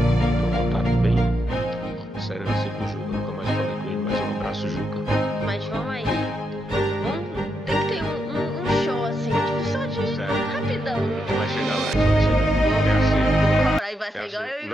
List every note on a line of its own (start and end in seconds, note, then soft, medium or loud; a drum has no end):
0.00 0.12 A#1 medium
0.00 1.50 A#1 medium
0.00 1.18 D3 medium
0.00 1.14 F3 medium
0.00 1.46 F3 medium
0.00 1.14 A#3 medium
0.00 1.51 A#3 medium
0.00 1.14 D4 medium
0.00 1.46 F4 medium
0.00 1.50 A#4 medium
0.00 1.17 D5 medium
0.20 0.77 A#1 medium
0.20 0.28 A#3 medium
0.20 0.28 A#4 medium
0.20 0.29 F5 medium
0.52 0.60 A#3 soft
0.52 0.60 A#4 soft
0.52 0.62 F5 medium
0.85 1.43 A#1 medium
0.85 0.93 A#3 medium
0.85 0.93 A#4 medium
0.85 0.94 F5 medium
1.17 1.25 A#3 soft
1.17 1.25 A#4 medium
1.17 1.26 F5 medium
1.49 1.58 G#1 soft
1.49 1.57 G#2 soft
1.49 6.68 D#3 medium
1.49 6.68 G#3 medium
1.49 1.80 C4 soft
1.49 1.80 D#4 soft
1.49 6.68 G#4 medium
1.49 1.80 C5 soft
1.49 6.68 C5 medium
1.49 1.80 G#5 soft
1.82 1.91 G#1 soft
1.82 1.90 G#2 soft
1.82 1.90 C4 soft
1.82 1.90 D#4 soft
1.82 1.90 A#4 soft
1.82 1.91 G5 soft
2.14 2.23 G#1 soft
2.14 2.23 G#2 soft
2.14 2.23 C4 soft
2.14 2.24 D#4 soft
2.14 2.22 C5 soft
2.14 2.22 G#5 soft
2.47 2.55 G#1 soft
2.47 2.55 G#2 soft
2.47 2.78 C4 soft
2.47 2.78 D#4 soft
2.47 2.78 C5 soft
2.47 2.78 G#5 soft
2.80 2.88 G#1 soft
2.80 2.88 G#2 soft
2.80 2.88 C4 soft
2.80 2.88 D#4 soft
2.80 2.89 A#4 soft
2.80 2.89 G5 soft
3.12 3.20 G#1 soft
3.12 3.21 G#2 soft
3.12 3.21 C4 soft
3.12 3.21 D#4 soft
3.12 3.20 C5 soft
3.12 3.21 G#5 soft
3.44 3.53 G#1 soft
3.44 3.54 G#2 medium
3.44 3.76 C4 soft
3.44 3.76 D#4 soft
3.44 3.75 C5 soft
3.44 3.75 G#5 soft
4.10 4.18 G#1 soft
4.10 4.18 G#2 soft
4.10 4.41 C4 soft
4.10 4.41 D#4 soft
4.10 4.41 C5 soft
4.10 4.41 G#5 medium
4.42 4.51 G#1 soft
4.42 4.50 G#2 soft
4.42 4.52 C4 soft
4.42 4.52 D#4 soft
4.42 4.51 A#4 soft
4.42 4.51 G5 soft
4.75 4.83 G#1 soft
4.75 4.83 G#2 soft
4.75 4.84 C4 soft
4.75 4.84 D#4 soft
4.75 4.84 C5 soft
4.75 4.83 G#5 soft
5.07 5.16 G#1 medium
5.07 5.16 G#2 medium
5.07 5.39 C4 medium
5.07 5.39 D#4 medium
5.07 5.38 C5 soft
5.07 5.38 G#5 soft
5.40 5.49 G#1 soft
5.40 5.49 G#2 soft
5.40 5.49 C4 soft
5.40 5.49 D#4 soft
5.40 5.49 A#4 soft
5.40 5.48 G5 soft
5.73 5.81 G#1 soft
5.73 5.81 G#2 soft
5.73 5.82 C4 soft
5.73 5.82 D#4 soft
5.73 5.82 C5 soft
5.73 5.82 G#5 soft
6.06 6.14 G#1 medium
6.06 6.14 G#2 medium
6.06 6.37 C4 medium
6.06 6.37 D#4 soft
6.06 6.36 C5 medium
6.06 6.37 G#5 medium
6.71 6.79 G1 medium
6.71 6.79 G2 medium
6.71 11.93 D3 medium
6.71 11.93 A#3 medium
6.71 7.02 D4 medium
6.71 7.02 G4 medium
6.71 7.02 A#4 medium
6.71 11.93 A#4 medium
6.71 11.94 D5 medium
6.71 7.02 A#5 medium
7.04 7.12 G1 soft
7.04 7.12 G2 soft
7.04 7.13 D4 soft
7.04 7.13 G#4 soft
7.04 7.13 A#4 soft
7.04 7.13 G#5 soft
7.36 7.44 G1 soft
7.36 7.44 G2 medium
7.36 7.44 D4 soft
7.36 7.44 G4 soft
7.36 7.45 A#4 soft
7.36 7.45 A#5 soft
7.68 7.76 G1 medium
7.68 7.76 G2 medium
7.68 8.00 D4 medium
7.68 8.00 G4 medium
7.68 8.00 A#4 medium
7.68 8.00 A#5 medium
8.01 8.09 G1 soft
8.01 8.09 G2 soft
8.01 8.10 D4 soft
8.01 8.10 G#4 soft
8.01 8.10 A#4 soft
8.01 8.11 G#5 medium
8.34 8.42 G1 soft
8.34 8.42 G2 soft
8.34 8.42 D4 soft
8.34 8.42 G4 soft
8.34 8.42 A#4 soft
8.34 8.43 A#5 soft
8.66 8.75 G1 medium
8.66 8.75 G2 medium
8.66 8.98 D4 medium
8.66 8.98 G4 medium
8.66 8.97 A#4 medium
8.66 8.97 A#5 medium
9.30 9.40 G1 soft
9.30 9.40 G2 soft
9.30 9.63 D4 medium
9.30 9.63 G4 medium
9.30 9.62 A#4 medium
9.30 9.62 A#5 medium
9.30 reverse cymbal soft
9.64 9.72 G1 soft
9.64 9.72 G2 soft
9.64 9.73 D4 soft
9.64 9.72 G#4 soft
9.64 9.72 A#4 soft
9.64 9.72 G#5 soft
9.96 10.05 G1 soft
9.96 10.06 G2 soft
9.96 10.04 D4 soft
9.96 10.05 G4 soft
9.96 10.05 A#4 soft
9.96 10.05 A#5 soft
10.29 10.38 G1 medium
10.29 10.38 G2 soft
10.29 10.60 D4 medium
10.29 10.60 G4 medium
10.29 10.60 A#4 soft
10.29 10.60 A#5 medium
10.62 10.71 G1 soft
10.62 10.70 G2 soft
10.62 10.70 D4 soft
10.62 10.71 G#4 soft
10.62 10.70 A#4 soft
10.62 10.71 G#5 soft
10.94 11.04 G1 soft
10.94 11.04 G2 soft
10.94 11.03 D4 soft
10.94 11.03 G4 soft
10.94 11.03 A#4 soft
10.94 11.02 A#5 soft
11.28 11.37 G1 soft
11.28 11.37 G2 medium
11.28 11.89 C4 medium
11.28 11.59 D4 soft
11.28 11.59 G4 soft
11.28 11.58 A#4 medium
11.28 11.89 C5 medium
11.28 11.58 A#5 soft
11.93 13.79 G#1 medium
11.93 12.51 G#1 medium
11.93 13.79 D#3 medium
11.93 12.17 D#3 medium
11.93 12.23 G#3 medium
11.93 13.79 C4 medium
11.93 12.17 C4 medium
11.93 13.23 D#4 medium
11.93 13.79 C5 medium
11.93 13.22 D#5 medium
11.93 12.24 D#5 medium
11.93 13.79 G#5 medium
11.93 impact medium
12.26 12.59 A#3 medium
12.26 12.59 C5 soft
12.59 13.17 G#1 medium
12.59 13.79 C4 medium
12.59 12.91 D#5 soft
12.91 13.24 C5 medium
13.23 13.79 G#1 medium
13.23 13.46 D#3 medium
13.23 13.47 C4 medium
13.23 13.79 D#4 medium
13.23 13.54 D#5 medium
13.23 13.79 D#5 medium
13.56 13.79 C5 soft